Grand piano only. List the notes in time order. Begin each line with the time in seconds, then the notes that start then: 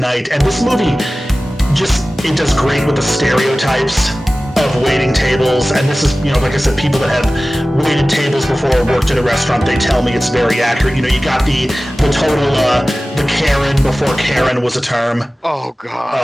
0.40 B2 D4 F#4 B4 F#5
0.69 D4 F#4 B4 F#5
2.47 A2 C#4 F#4 A4 E5
3.07 C#4 F#4 A4 B4
3.67 B5
3.97 A5
4.27 F#5
4.57 E5
4.86 C#4 F#4 A4 E5
5.15 G2 D4 G4 B4
5.45 D4 G4 B4 G5
6.79 C#5 A5
6.94 F#5 D6
7.08 D5 B5
7.23 E3 E4 G4 B4 G5
7.82 E4 G4 B4 G5
9.61 E4 G4 B4 G5
9.90 B2 D4 F#4 B4 F#5
10.20 D4 F#4 B4 F#5
11.98 A2 C4 F#4 A4 E5
12.05 C#4
12.58 C#4 F#4 A4 C#5
14.35 C#4 F#4 A4 E5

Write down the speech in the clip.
night. And this movie just it does great with the stereotypes of waiting tables and this is you know like i said people that have waited tables before worked in a restaurant they tell me it's very accurate you know you got the the total uh the karen before karen was a term Oh god.